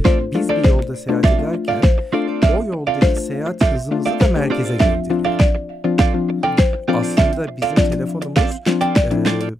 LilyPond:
<<
  \new Staff \with { instrumentName = "Marimba" } { \time 4/4 \key f \major \tempo 4 = 101 c''8. d''16 c''4 e''8. f''16 c''4 | e''8. f''16 c''4 e''8. f''16 c''4 | e''8. f''16 d''4 f''8. g''16 c''4 | e''8. f''16 d''4 f''8. g''16 d''4 | }
  \new Staff \with { instrumentName = "Clean electric guitar" } { \time 4/4 \key f \major <c' f' a' d''>16 r8 <c' f' a' d''>16 r4 <c' f' a' d''>16 r8 <c' f' a' d''>16 r8 <c' f' a' d''>16 <c' f' a' d''>16 | <c' f' a' d''>16 r8 <c' f' a' d''>16 r4 <c' f' a' d''>16 r8 <c' f' a' d''>16 r8 <c' f' a' d''>16 <c' f' a' d''>16 | <c' f' a' d''>16 r8 <c' f' a' d''>16 r4 <c' f' a' d''>16 r8 <c' f' a' d''>16 r8 <c' f' a' d''>16 <c' f' a' d''>16 | <c' f' a' d''>16 r8 <c' f' a' d''>16 r4 <c' f' a' d''>16 r8 <c' f' a' d''>16 r8 <c' f' a' d''>16 <c' f' a' d''>16 | }
  \new Staff \with { instrumentName = "Synth pluck" } { \time 4/4 \key f \major <a d' f'>16 r16 <a d' f'>8 r8. <a d' f'>16 r16 <a d' f'>8 r8. <a d' f'>8~ | <a d' f'>16 r8. <a d' f'>8. r8. <a d' f'>16 r8 <a d' g'>16 r8 | <f c' d' f'>16 r16 <f c' d' f'>8 r8. <f c' d' f'>16 r16 <f c' d' f'>8 r8. <f c' d' f'>8~ | <f c' d' f'>16 r8. <f c' d' f'>8. r8. <f c' d' f'>16 r8 <f c' d' e'>16 r8 | }
  \new DrumStaff \with { instrumentName = "Drums" } \drummode { \time 4/4 <bd sn>4 <bd sn>4 <bd sn>4 <bd sn>4 | <bd sn>4 <bd sn>4 <bd sn>4 <bd sn>4 | <bd sn>4 <bd sn>4 <bd sn>4 <bd sn>4 | <bd sn>16 hh8 hh16 <bd sn>16 hh8 hh16 <bd sn>16 hh16 sn16 hh16 <bd sn>16 hh16 sn16 hh16 | }
>>